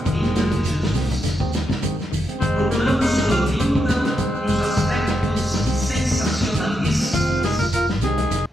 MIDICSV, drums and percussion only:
0, 0, Header, 1, 3, 480
1, 0, Start_track
1, 0, Tempo, 589971
1, 47, Time_signature, 4, 2, 24, 8
1, 6881, End_track
2, 0, Start_track
2, 0, Title_t, "Shekere"
2, 46, Note_on_c, 9, 82, 78
2, 127, Note_off_c, 9, 82, 0
2, 185, Note_on_c, 9, 82, 31
2, 266, Note_off_c, 9, 82, 0
2, 294, Note_on_c, 9, 82, 75
2, 375, Note_off_c, 9, 82, 0
2, 423, Note_on_c, 9, 82, 33
2, 505, Note_off_c, 9, 82, 0
2, 527, Note_on_c, 9, 82, 99
2, 608, Note_off_c, 9, 82, 0
2, 662, Note_on_c, 9, 82, 26
2, 743, Note_off_c, 9, 82, 0
2, 763, Note_on_c, 9, 82, 67
2, 845, Note_off_c, 9, 82, 0
2, 898, Note_on_c, 9, 82, 31
2, 979, Note_off_c, 9, 82, 0
2, 1002, Note_on_c, 9, 82, 89
2, 1083, Note_off_c, 9, 82, 0
2, 1134, Note_on_c, 9, 82, 33
2, 1216, Note_off_c, 9, 82, 0
2, 1245, Note_on_c, 9, 82, 76
2, 1326, Note_off_c, 9, 82, 0
2, 1382, Note_on_c, 9, 82, 25
2, 1464, Note_off_c, 9, 82, 0
2, 1486, Note_on_c, 9, 82, 100
2, 1567, Note_off_c, 9, 82, 0
2, 1619, Note_on_c, 9, 82, 29
2, 1700, Note_off_c, 9, 82, 0
2, 1732, Note_on_c, 9, 82, 80
2, 1814, Note_off_c, 9, 82, 0
2, 1863, Note_on_c, 9, 82, 30
2, 1945, Note_off_c, 9, 82, 0
2, 1965, Note_on_c, 9, 82, 75
2, 2046, Note_off_c, 9, 82, 0
2, 2103, Note_on_c, 9, 82, 31
2, 2185, Note_off_c, 9, 82, 0
2, 2208, Note_on_c, 9, 82, 78
2, 2290, Note_off_c, 9, 82, 0
2, 2339, Note_on_c, 9, 82, 32
2, 2420, Note_off_c, 9, 82, 0
2, 2450, Note_on_c, 9, 82, 87
2, 2532, Note_off_c, 9, 82, 0
2, 2588, Note_on_c, 9, 82, 25
2, 2669, Note_off_c, 9, 82, 0
2, 2693, Note_on_c, 9, 82, 77
2, 2774, Note_off_c, 9, 82, 0
2, 2821, Note_on_c, 9, 82, 29
2, 2903, Note_off_c, 9, 82, 0
2, 2931, Note_on_c, 9, 82, 78
2, 3012, Note_off_c, 9, 82, 0
2, 3060, Note_on_c, 9, 82, 32
2, 3142, Note_off_c, 9, 82, 0
2, 3170, Note_on_c, 9, 82, 74
2, 3252, Note_off_c, 9, 82, 0
2, 3295, Note_on_c, 9, 82, 29
2, 3377, Note_off_c, 9, 82, 0
2, 3408, Note_on_c, 9, 82, 87
2, 3489, Note_off_c, 9, 82, 0
2, 3538, Note_on_c, 9, 82, 29
2, 3619, Note_off_c, 9, 82, 0
2, 3651, Note_on_c, 9, 82, 70
2, 3733, Note_off_c, 9, 82, 0
2, 3779, Note_on_c, 9, 82, 31
2, 3860, Note_off_c, 9, 82, 0
2, 3888, Note_on_c, 9, 82, 78
2, 3969, Note_off_c, 9, 82, 0
2, 4014, Note_on_c, 9, 82, 31
2, 4096, Note_off_c, 9, 82, 0
2, 4127, Note_on_c, 9, 82, 68
2, 4209, Note_off_c, 9, 82, 0
2, 4257, Note_on_c, 9, 82, 32
2, 4338, Note_off_c, 9, 82, 0
2, 4365, Note_on_c, 9, 82, 84
2, 4446, Note_off_c, 9, 82, 0
2, 4495, Note_on_c, 9, 82, 27
2, 4576, Note_off_c, 9, 82, 0
2, 4603, Note_on_c, 9, 82, 71
2, 4685, Note_off_c, 9, 82, 0
2, 4736, Note_on_c, 9, 82, 28
2, 4817, Note_off_c, 9, 82, 0
2, 4846, Note_on_c, 9, 82, 78
2, 4927, Note_off_c, 9, 82, 0
2, 4980, Note_on_c, 9, 82, 30
2, 5062, Note_off_c, 9, 82, 0
2, 5085, Note_on_c, 9, 82, 70
2, 5166, Note_off_c, 9, 82, 0
2, 5224, Note_on_c, 9, 82, 31
2, 5306, Note_off_c, 9, 82, 0
2, 5331, Note_on_c, 9, 82, 86
2, 5412, Note_off_c, 9, 82, 0
2, 5463, Note_on_c, 9, 82, 27
2, 5545, Note_off_c, 9, 82, 0
2, 5573, Note_on_c, 9, 82, 73
2, 5654, Note_off_c, 9, 82, 0
2, 5707, Note_on_c, 9, 82, 33
2, 5789, Note_off_c, 9, 82, 0
2, 5810, Note_on_c, 9, 82, 85
2, 5891, Note_off_c, 9, 82, 0
2, 5943, Note_on_c, 9, 82, 30
2, 6024, Note_off_c, 9, 82, 0
2, 6049, Note_on_c, 9, 82, 73
2, 6130, Note_off_c, 9, 82, 0
2, 6179, Note_on_c, 9, 82, 33
2, 6260, Note_off_c, 9, 82, 0
2, 6284, Note_on_c, 9, 82, 97
2, 6365, Note_off_c, 9, 82, 0
2, 6412, Note_on_c, 9, 82, 32
2, 6494, Note_off_c, 9, 82, 0
2, 6520, Note_on_c, 9, 82, 69
2, 6601, Note_off_c, 9, 82, 0
2, 6658, Note_on_c, 9, 82, 27
2, 6739, Note_off_c, 9, 82, 0
2, 6763, Note_on_c, 9, 82, 87
2, 6844, Note_off_c, 9, 82, 0
2, 6881, End_track
3, 0, Start_track
3, 0, Title_t, "Drums"
3, 50, Note_on_c, 9, 36, 93
3, 51, Note_on_c, 9, 42, 71
3, 131, Note_off_c, 9, 36, 0
3, 132, Note_off_c, 9, 42, 0
3, 194, Note_on_c, 9, 38, 30
3, 276, Note_off_c, 9, 38, 0
3, 290, Note_on_c, 9, 42, 53
3, 298, Note_on_c, 9, 38, 81
3, 371, Note_off_c, 9, 42, 0
3, 379, Note_off_c, 9, 38, 0
3, 421, Note_on_c, 9, 36, 79
3, 421, Note_on_c, 9, 42, 59
3, 502, Note_off_c, 9, 36, 0
3, 502, Note_off_c, 9, 42, 0
3, 535, Note_on_c, 9, 42, 67
3, 547, Note_on_c, 9, 63, 38
3, 547, Note_on_c, 9, 64, 68
3, 616, Note_off_c, 9, 42, 0
3, 628, Note_off_c, 9, 63, 0
3, 628, Note_off_c, 9, 64, 0
3, 666, Note_on_c, 9, 63, 81
3, 677, Note_on_c, 9, 38, 60
3, 747, Note_off_c, 9, 63, 0
3, 759, Note_off_c, 9, 38, 0
3, 774, Note_on_c, 9, 64, 80
3, 775, Note_on_c, 9, 46, 68
3, 783, Note_on_c, 9, 38, 26
3, 855, Note_off_c, 9, 64, 0
3, 856, Note_off_c, 9, 46, 0
3, 865, Note_off_c, 9, 38, 0
3, 906, Note_on_c, 9, 63, 107
3, 909, Note_on_c, 9, 42, 51
3, 988, Note_off_c, 9, 63, 0
3, 990, Note_off_c, 9, 42, 0
3, 1014, Note_on_c, 9, 63, 37
3, 1017, Note_on_c, 9, 42, 68
3, 1025, Note_on_c, 9, 38, 29
3, 1096, Note_off_c, 9, 63, 0
3, 1098, Note_off_c, 9, 42, 0
3, 1106, Note_off_c, 9, 38, 0
3, 1141, Note_on_c, 9, 36, 75
3, 1223, Note_off_c, 9, 36, 0
3, 1253, Note_on_c, 9, 42, 50
3, 1255, Note_on_c, 9, 63, 89
3, 1261, Note_on_c, 9, 38, 70
3, 1334, Note_off_c, 9, 42, 0
3, 1336, Note_off_c, 9, 63, 0
3, 1343, Note_off_c, 9, 38, 0
3, 1380, Note_on_c, 9, 36, 59
3, 1391, Note_on_c, 9, 38, 64
3, 1461, Note_off_c, 9, 36, 0
3, 1473, Note_off_c, 9, 38, 0
3, 1489, Note_on_c, 9, 36, 76
3, 1492, Note_on_c, 9, 63, 78
3, 1492, Note_on_c, 9, 64, 70
3, 1493, Note_on_c, 9, 42, 78
3, 1571, Note_off_c, 9, 36, 0
3, 1573, Note_off_c, 9, 63, 0
3, 1573, Note_off_c, 9, 64, 0
3, 1574, Note_off_c, 9, 42, 0
3, 1623, Note_on_c, 9, 63, 74
3, 1634, Note_on_c, 9, 38, 27
3, 1705, Note_off_c, 9, 63, 0
3, 1715, Note_off_c, 9, 38, 0
3, 1735, Note_on_c, 9, 46, 57
3, 1735, Note_on_c, 9, 64, 88
3, 1816, Note_off_c, 9, 46, 0
3, 1816, Note_off_c, 9, 64, 0
3, 1864, Note_on_c, 9, 42, 54
3, 1946, Note_off_c, 9, 42, 0
3, 1969, Note_on_c, 9, 36, 105
3, 1971, Note_on_c, 9, 42, 76
3, 2051, Note_off_c, 9, 36, 0
3, 2053, Note_off_c, 9, 42, 0
3, 2207, Note_on_c, 9, 42, 57
3, 2216, Note_on_c, 9, 38, 77
3, 2289, Note_off_c, 9, 42, 0
3, 2297, Note_off_c, 9, 38, 0
3, 2339, Note_on_c, 9, 36, 78
3, 2343, Note_on_c, 9, 42, 62
3, 2351, Note_on_c, 9, 38, 29
3, 2420, Note_off_c, 9, 36, 0
3, 2424, Note_off_c, 9, 42, 0
3, 2432, Note_off_c, 9, 38, 0
3, 2450, Note_on_c, 9, 42, 72
3, 2451, Note_on_c, 9, 63, 36
3, 2532, Note_off_c, 9, 42, 0
3, 2533, Note_off_c, 9, 63, 0
3, 2578, Note_on_c, 9, 63, 82
3, 2581, Note_on_c, 9, 38, 62
3, 2659, Note_off_c, 9, 63, 0
3, 2662, Note_off_c, 9, 38, 0
3, 2682, Note_on_c, 9, 42, 55
3, 2691, Note_on_c, 9, 63, 70
3, 2691, Note_on_c, 9, 64, 80
3, 2764, Note_off_c, 9, 42, 0
3, 2772, Note_off_c, 9, 63, 0
3, 2772, Note_off_c, 9, 64, 0
3, 2815, Note_on_c, 9, 42, 53
3, 2819, Note_on_c, 9, 63, 101
3, 2897, Note_off_c, 9, 42, 0
3, 2900, Note_off_c, 9, 63, 0
3, 2925, Note_on_c, 9, 42, 79
3, 2931, Note_on_c, 9, 63, 42
3, 3007, Note_off_c, 9, 42, 0
3, 3013, Note_off_c, 9, 63, 0
3, 3055, Note_on_c, 9, 36, 75
3, 3136, Note_off_c, 9, 36, 0
3, 3161, Note_on_c, 9, 42, 54
3, 3164, Note_on_c, 9, 36, 63
3, 3166, Note_on_c, 9, 63, 100
3, 3169, Note_on_c, 9, 38, 68
3, 3242, Note_off_c, 9, 42, 0
3, 3245, Note_off_c, 9, 36, 0
3, 3247, Note_off_c, 9, 63, 0
3, 3250, Note_off_c, 9, 38, 0
3, 3294, Note_on_c, 9, 42, 46
3, 3302, Note_on_c, 9, 38, 61
3, 3375, Note_off_c, 9, 42, 0
3, 3383, Note_off_c, 9, 38, 0
3, 3401, Note_on_c, 9, 42, 69
3, 3403, Note_on_c, 9, 36, 62
3, 3404, Note_on_c, 9, 63, 80
3, 3482, Note_off_c, 9, 42, 0
3, 3485, Note_off_c, 9, 36, 0
3, 3485, Note_off_c, 9, 63, 0
3, 3536, Note_on_c, 9, 63, 74
3, 3617, Note_off_c, 9, 63, 0
3, 3640, Note_on_c, 9, 42, 50
3, 3646, Note_on_c, 9, 64, 87
3, 3722, Note_off_c, 9, 42, 0
3, 3727, Note_off_c, 9, 64, 0
3, 3764, Note_on_c, 9, 42, 59
3, 3846, Note_off_c, 9, 42, 0
3, 3880, Note_on_c, 9, 42, 66
3, 3882, Note_on_c, 9, 36, 96
3, 3962, Note_off_c, 9, 42, 0
3, 3964, Note_off_c, 9, 36, 0
3, 4123, Note_on_c, 9, 42, 50
3, 4131, Note_on_c, 9, 38, 73
3, 4205, Note_off_c, 9, 42, 0
3, 4213, Note_off_c, 9, 38, 0
3, 4255, Note_on_c, 9, 36, 78
3, 4255, Note_on_c, 9, 42, 56
3, 4336, Note_off_c, 9, 36, 0
3, 4336, Note_off_c, 9, 42, 0
3, 4363, Note_on_c, 9, 63, 36
3, 4364, Note_on_c, 9, 42, 68
3, 4444, Note_off_c, 9, 63, 0
3, 4445, Note_off_c, 9, 42, 0
3, 4488, Note_on_c, 9, 63, 87
3, 4502, Note_on_c, 9, 38, 52
3, 4569, Note_off_c, 9, 63, 0
3, 4584, Note_off_c, 9, 38, 0
3, 4600, Note_on_c, 9, 64, 84
3, 4606, Note_on_c, 9, 46, 63
3, 4681, Note_off_c, 9, 64, 0
3, 4688, Note_off_c, 9, 46, 0
3, 4732, Note_on_c, 9, 63, 93
3, 4740, Note_on_c, 9, 42, 52
3, 4813, Note_off_c, 9, 63, 0
3, 4821, Note_off_c, 9, 42, 0
3, 4840, Note_on_c, 9, 42, 55
3, 4844, Note_on_c, 9, 63, 38
3, 4922, Note_off_c, 9, 42, 0
3, 4925, Note_off_c, 9, 63, 0
3, 4974, Note_on_c, 9, 36, 75
3, 5055, Note_off_c, 9, 36, 0
3, 5082, Note_on_c, 9, 42, 46
3, 5082, Note_on_c, 9, 63, 99
3, 5091, Note_on_c, 9, 38, 69
3, 5163, Note_off_c, 9, 63, 0
3, 5164, Note_off_c, 9, 42, 0
3, 5172, Note_off_c, 9, 38, 0
3, 5215, Note_on_c, 9, 36, 62
3, 5225, Note_on_c, 9, 38, 58
3, 5297, Note_off_c, 9, 36, 0
3, 5307, Note_off_c, 9, 38, 0
3, 5319, Note_on_c, 9, 63, 83
3, 5319, Note_on_c, 9, 64, 67
3, 5325, Note_on_c, 9, 36, 67
3, 5325, Note_on_c, 9, 42, 74
3, 5401, Note_off_c, 9, 63, 0
3, 5401, Note_off_c, 9, 64, 0
3, 5406, Note_off_c, 9, 36, 0
3, 5406, Note_off_c, 9, 42, 0
3, 5452, Note_on_c, 9, 63, 80
3, 5533, Note_off_c, 9, 63, 0
3, 5565, Note_on_c, 9, 46, 58
3, 5565, Note_on_c, 9, 64, 96
3, 5574, Note_on_c, 9, 38, 26
3, 5646, Note_off_c, 9, 64, 0
3, 5647, Note_off_c, 9, 46, 0
3, 5655, Note_off_c, 9, 38, 0
3, 5700, Note_on_c, 9, 42, 48
3, 5708, Note_on_c, 9, 38, 29
3, 5781, Note_off_c, 9, 42, 0
3, 5789, Note_off_c, 9, 38, 0
3, 5804, Note_on_c, 9, 42, 70
3, 5805, Note_on_c, 9, 36, 101
3, 5885, Note_off_c, 9, 42, 0
3, 5886, Note_off_c, 9, 36, 0
3, 6045, Note_on_c, 9, 42, 54
3, 6053, Note_on_c, 9, 38, 71
3, 6127, Note_off_c, 9, 42, 0
3, 6135, Note_off_c, 9, 38, 0
3, 6173, Note_on_c, 9, 42, 57
3, 6175, Note_on_c, 9, 36, 75
3, 6182, Note_on_c, 9, 38, 30
3, 6255, Note_off_c, 9, 42, 0
3, 6256, Note_off_c, 9, 36, 0
3, 6263, Note_off_c, 9, 38, 0
3, 6287, Note_on_c, 9, 42, 79
3, 6288, Note_on_c, 9, 63, 31
3, 6368, Note_off_c, 9, 42, 0
3, 6370, Note_off_c, 9, 63, 0
3, 6413, Note_on_c, 9, 63, 82
3, 6423, Note_on_c, 9, 38, 56
3, 6495, Note_off_c, 9, 63, 0
3, 6504, Note_off_c, 9, 38, 0
3, 6524, Note_on_c, 9, 63, 71
3, 6524, Note_on_c, 9, 64, 85
3, 6527, Note_on_c, 9, 42, 55
3, 6535, Note_on_c, 9, 38, 27
3, 6606, Note_off_c, 9, 63, 0
3, 6606, Note_off_c, 9, 64, 0
3, 6608, Note_off_c, 9, 42, 0
3, 6616, Note_off_c, 9, 38, 0
3, 6654, Note_on_c, 9, 63, 105
3, 6656, Note_on_c, 9, 42, 52
3, 6735, Note_off_c, 9, 63, 0
3, 6737, Note_off_c, 9, 42, 0
3, 6763, Note_on_c, 9, 42, 73
3, 6767, Note_on_c, 9, 63, 36
3, 6771, Note_on_c, 9, 38, 29
3, 6844, Note_off_c, 9, 42, 0
3, 6848, Note_off_c, 9, 63, 0
3, 6852, Note_off_c, 9, 38, 0
3, 6881, End_track
0, 0, End_of_file